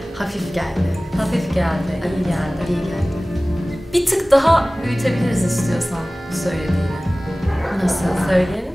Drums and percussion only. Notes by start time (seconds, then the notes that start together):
0.02 ride, tambourine
0.22 ride, tambourine
0.38 snare, ride, tambourine
0.59 ride, tambourine
0.76 snare, ride, tambourine
0.96 tambourine
1.12 snare, ride, tambourine
1.33 snare, ride, tambourine
1.50 snare, ride, tambourine, triangle
1.70 snare, ride, tambourine
1.87 ride, tambourine
2.08 snare, tambourine
2.24 snare, ride, tambourine
2.44 snare, tambourine, triangle
2.61 ride, tambourine
2.82 snare, tambourine
2.98 kick, ride, tambourine
3.19 tambourine
3.35 ride, tambourine, triangle
3.55 snare, tambourine
4.47 kick, ride
4.84 ride
5.05 snare
5.21 snare, ride
5.58 snare, ride
5.95 ride
6.15 ride
6.32 snare, ride
6.51 ride
6.68 snare, ride
7.05 kick, ride
7.26 snare
7.42 kick, ride
7.79 ride
8.00 snare
8.17 snare, ride
8.38 snare